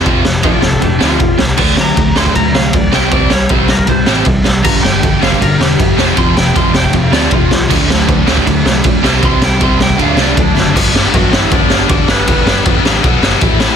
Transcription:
<<
  \new Staff \with { instrumentName = "Lead electric guitar" } { \time 4/4 \key g \major \tempo 4 = 157 r4 <f' d''>8 <a' c''>8 <d' g'>8 f'4 r8 | r8 bes''4 c'''8 bes''8 f''8 d''8 g''8 | d''8 cis''8 c''8 bes'8 c''4 r4 | bes''8 g''4 f''8 bes'8 g'4 r8 |
c'''8 g''8 c'''8 g''8 f''8 d''8 f'4 | r1 | c'''8 g''8 c'''8 g''8 f''8 d''8 d'4 | r4 <fis fis'>8 <e e'>8 <d' d''>4 <d' d''>8 <b b'>8~ |
<b b'>4 r2. | }
  \new Staff \with { instrumentName = "Distorted electric guitar" } { \clef bass \time 4/4 \key g \major r1 | r1 | r1 | <g, d g b d'>2.~ <g, d g b d'>8 <f, c f a c'>8~ |
<f, c f a c'>2. <f, c f a c'>8 r8 | <d fis a d'>2.~ <d fis a d'>8 <c g c' e'>8~ | <c g c' e'>2 <d fis a d'>2 | <g, d g b d'>8 <g, d g b d'>8 <g, d g b d'>8 <g, d g b d'>8 <g, d g b d'>8 <g, d g b d'>8 <g, d g b d'>8 <g, d g b d'>8 |
<g, d g b d'>8 <g, d g b d'>8 <g, d g b d'>8 <g, d g b d'>8 <b, fis b fis'>8 <b, fis b fis'>8 <a, e a e'>8 <a, e a e'>8 | }
  \new Staff \with { instrumentName = "Overdriven electric guitar" } { \clef bass \time 4/4 \key g \major <f, c f>8 <f, c>8 <f, c f>8 <f, c>8 <f, c>8 <f, c f>8 <f, c>8 <f, c>8 | <d fis a>8 <d fis>8 <d fis>8 <d fis a>8 <d fis>8 <d fis>8 <d fis>8 <c g c'>8 | <c g c'>8 <c g>8 <c g c'>8 <c g>8 <c g>8 <c g c'>8 <c g>8 <c g>8 | <g, d g>8 <g, d>8 <g, d>8 <g, d g>8 <g, d>8 <g, d>8 <g, d>8 <f, c f>8 |
<f, c f>8 <f, c>8 <f, c f>8 <f, c>8 <f, c>8 <f, c f>8 <f, c>8 <f, c>8 | <d fis a>8 <d fis>8 <d fis>8 <d fis a>8 <d fis>8 <d fis>8 <d fis>8 <c g c'>8 | <c g c'>8 <c g>8 <c g c'>8 <c g>8 <d fis a>8 <d fis a>8 <d fis>8 <d fis>8 | <g, d g b d'>8 <g, d g b d'>8 <g, d g b d'>8 <g, d g b d'>8 <g, d g b d'>8 <g, d g b d'>8 <g, d g b d'>8 <g, d g b d'>8 |
<g, d g b d'>8 <g, d g b d'>8 <g, d g b d'>8 <g, d g b d'>8 <b, fis b fis'>8 <b, fis b fis'>8 <a, e a e'>8 <a, e a e'>8 | }
  \new Staff \with { instrumentName = "Overdriven electric guitar" } { \clef bass \time 4/4 \key g \major <f, c f>8 <f, c>8 <f, c f>8 <f, c>8 <f, c>8 <f, c f>8 <f, c>8 <f, c>8 | <d a d'>8 <d a>8 <d a>8 <d a d'>8 <d a>8 <d a>8 <d a>8 <c g c'>8 | <c g c'>8 <c g>8 <c g c'>8 <c g>8 <c g>8 <c g c'>8 <c g>8 <c g>8 | <g, d g>8 <g, d>8 <g, d>8 <g, d g>8 <g, d>8 <g, d>8 <g, d>8 <f, c f>8 |
<f, c f>8 <f, c>8 <f, c f>8 <f, c>8 <f, c>8 <f, c f>8 <f, c>8 <f, c>8 | <d a d'>8 <d a>8 <d a>8 <d a d'>8 <d a>8 <d a>8 <d a>8 <c g c'>8 | <c g c'>8 <c g>8 <c g c'>8 <c g>8 <d a d'>8 <d a d'>8 <d a>8 <d a>8 | r1 |
r1 | }
  \new Staff \with { instrumentName = "Picked electric bass" } { \clef bass \time 4/4 \key g \major f,,8 f,,8 f,,8 f,,8 f,,8 d,8 f,,8 cis,8 | d,8 d,8 d,8 d,8 d,8 c,8 d,8 c,8 | c,8 c,8 c,8 c,8 c,8 a,,8 c,8 c,8 | g,,8 g,,8 g,,8 g,,8 g,,8 e,,8 g,,8 f,,8 |
f,,8 f,,8 f,,8 f,,8 f,,8 d,8 f,,8 c,8 | d,8 d,8 d,8 d,8 d,8 c,8 b,,8 c,8 | c,8 c,8 c,8 c,8 d,8 c,8 d,8 fis,,8 | g,,8 g,,8 g,,8 g,,8 g,,8 g,,8 g,,8 g,,8 |
g,,8 g,,8 g,,8 a,,8 b,,8 g,,8 a,,4 | }
  \new DrumStaff \with { instrumentName = "Drums" } \drummode { \time 4/4 <bd cymr>8 sn8 <bd cymr>8 sn16 bd16 <bd cymr>8 sn8 <bd cymr>8 sn8 | <cymc bd>8 sn8 <bd cymr>8 sn16 bd16 <bd cymr>8 sn8 <bd cymr>8 sn8 | <bd cymr>8 sn8 <bd cymr>8 sn16 bd16 <bd cymr>8 sn8 <bd cymr>8 sn8 | <cymc bd>8 sn8 <bd cymr>8 sn16 bd16 <bd cymr>8 sn8 <bd cymr>8 sn8 |
<bd cymr>8 sn8 <bd cymr>8 sn16 bd16 <bd cymr>8 sn8 <bd cymr>8 sn8 | <cymc bd>8 sn8 <bd cymr>8 sn16 bd16 <bd cymr>8 sn8 <bd cymr>8 sn8 | <bd cymr>8 sn8 <bd cymr>8 sn16 bd16 <bd cymr>8 sn8 <bd cymr>8 sn8 | <cymc bd>8 sn8 <bd cymr>8 sn8 <bd cymr>8 sn8 <bd cymr>8 sn8 |
<bd cymr>8 sn8 <bd cymr>8 sn8 <bd cymr>8 sn8 <bd cymr>8 sn8 | }
>>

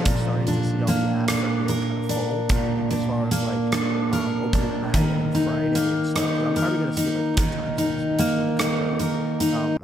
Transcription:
<<
  \new Staff \with { instrumentName = "Steel-string acoustic guitar" } { \time 6/8 \key bes \major \tempo 4. = 49 bes,8 d'8 bes8 d'8 bes'8 d'8 | bes,8 d'8 bes8 d'8 bes'8 d'8 | ees8 ees'8 bes8 ees'8 bes'8 ees'8 | ees8 ees'8 bes8 ees'8 bes'8 ees'8 | }
  \new DrumStaff \with { instrumentName = "Drums" } \drummode { \time 6/8 <hh bd>8 hh8 hh8 <hh ss>8 hh8 hh8 | <hh bd>8 hh8 hh8 <hh ss>8 hh8 <hh bd>8 | <hh bd>8 hh8 hh8 <hh ss>8 hh8 hh8 | <hh bd>8 hh8 hh8 <hh ss>8 hh8 hh8 | }
>>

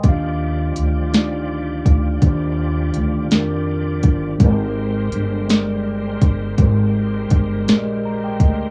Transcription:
<<
  \new Staff \with { instrumentName = "Tine electric piano" } { \time 6/8 \key ees \major \tempo 4. = 55 << { ees''16 r2 r8. | r2. | r2. | r2 bes''16 g''16 ees''8 | } \\ { <ees d' g' f''>4 r8 <d' ees' g' d''>4 r8 | <ees d' g' c''>4 r8 <ees d' g' bes'>4 r8 | <aes g' bes' ces'' c''>4 r8 <aes g' bes' d''>4 r8 | <aes g' bes' c''>4 r8 <aes g' bes' d'' ees''>4 r8 | } >> }
  \new Staff \with { instrumentName = "Tonewheel organ" } { \time 6/8 \key ees \major <f f' g' d''>2.~ | <f f' g' d''>2. | <aes bes' c''>2.~ | <aes bes' c''>2. | }
  \new Staff \with { instrumentName = "Upright bass" } { \clef bass \time 6/8 \key ees \major ees,4 d,4. d,8 | ees,4 d,8 f,4 g,,8 | aes,,4 g,,4. g,,8 | aes,,4 g,,8 bes,,4 d,8 | }
  \new DrumStaff \with { instrumentName = "Drums" } \drummode { \time 6/8 <hh bd>4 hh8 <hh sn>4 <hh bd>8 | <hh bd>4 hh8 <hh sn>4 <hh bd>8 | <hh bd>4 hh8 <hh sn>4 <hh bd>8 | <hh bd>4 <hh bd>8 <hh sn>4 <hh bd>8 | }
>>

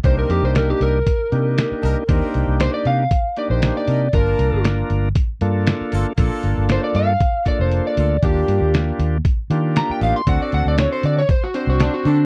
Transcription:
<<
  \new Staff \with { instrumentName = "Electric slide guitar" } { \time 4/4 \key g \minor \tempo 4 = 117 c''16 bes'16 g'16 c''16 bes'16 g'16 bes'2~ bes'8~ | bes'8 r8 c''16 d''16 f''4 d''16 c''8 d''8. | bes'4 r2. | r4 c''16 d''16 f''4 d''16 c''8 d''8. |
g'4 r2 bes''16 g''16 f''16 c'''16 | fis''16 d''16 fis''16 d''16 cis''16 c''16 d''16 cis''16 c''16 fis'16 c''16 fis'16 d'16 fis'16 d'8 | }
  \new Staff \with { instrumentName = "Horn section" } { \time 4/4 \key g \minor <c' bes'>4 r2 r8 <d' ees' bes'>16 r16 | <c' bes'>4 r2 r8 <d' ees' bes'>16 r16 | <bes f' a''>4 r2 r8 <bes f' a'>16 r16 | <bes f' a'>4 r2 r8 <bes f' a'>16 r16 |
<d' g'>4 r2 r8 <d' ees' f'>16 r16 | <c' d' fis'>4 r2 r8 <c' d' a'>16 r16 | }
  \new Staff \with { instrumentName = "Tonewheel organ" } { \time 4/4 \key g \minor <bes d' ees' g'>2 r8 <bes d' ees' g'>4. | <bes d' ees' g'>2 r8 <bes d' ees' g'>4. | <bes d' f' bes'>2 r8 <bes d' f' a'>4. | <bes d' f' a'>2 r8 <bes d' f' a'>4. |
<bes d' f' g'>2 r8 <bes d' f' g'>4. | <c' d' fis' a'>2 r8 <c' d' fis' c''>4. | }
  \new Staff \with { instrumentName = "Fingered electric bass" } { \clef bass \time 4/4 \key g \minor c,8 f,16 c,8. c,8 r8 c8. r16 c,16 r16 | ees,16 r16 c,16 c,8 r16 c8 r8. bes,,8 r16 c8 | g,,8 c,16 g,,8. g,,8 r8 g,8. r16 g,,16 r16 | bes,,16 r16 g,,16 g,,8 r16 g,8 r8. f,,8 r16 d,8 |
ees,8 g,16 ees,8. ees,8 r8 ees8. r16 a,,16 r16 | d,16 r16 d,16 d,8 r16 d8 r8. c,8 r16 d8 | }
  \new DrumStaff \with { instrumentName = "Drums" } \drummode { \time 4/4 <hh bd>8 hh8 <hh sn>8 hh8 <hh bd>8 hh8 <hh sn>8 hh8 | <hh bd>8 hh8 <hh sn>8 hh8 <hh bd>8 hh8 <hh sn>8 hh8 | <hh bd>8 hh8 <hh sn>8 hh8 <hh bd>8 hh8 <hh sn>8 hh8 | <hh bd>8 hh8 <hh sn>8 hh8 <hh bd>8 <hh bd>8 hh8 hh8 |
<hh bd>8 hh8 <hh sn>8 hh8 <hh bd>8 hh8 <hh sn>8 hh8 | <hh bd>8 hh8 <hh sn>8 hh16 sn16 <hh bd>8 hh8 <hh sn>8 hh8 | }
>>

